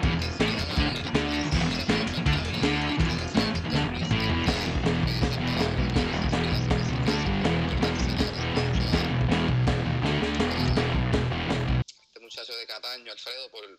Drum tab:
CC |----------------|x---------------|----------------|x---x---x---x---|
RD |x-x-x-x-x-x-x-x-|--x-x-x-x-x-x-x-|x-x-x-x---------|----------------|
SD |----o-------o---|----o-------o---|----o---o-------|o---o---o---o---|
T2 |----------------|----------------|------------o---|----------------|
FT |----------------|----------------|--------------o-|----------------|
BD |o-------o-------|o-------o-------|o---------------|o--o--o-o-----o-|

CC |x---x---x---x---|x---x---x---x---|x---x---x-------|x---x---x---x---|
RD |----------------|----------------|----------------|----------------|
SD |o---o---o---o---|o---o---o---o---|o---o---o---o-o-|o---o---o---o---|
T2 |----------------|----------------|----------------|----------------|
FT |----------------|----------------|----------------|----------------|
BD |o--o--o-o-----o-|---o--o-o-----o-|o--o--o-o-------|---o--o-o-----o-|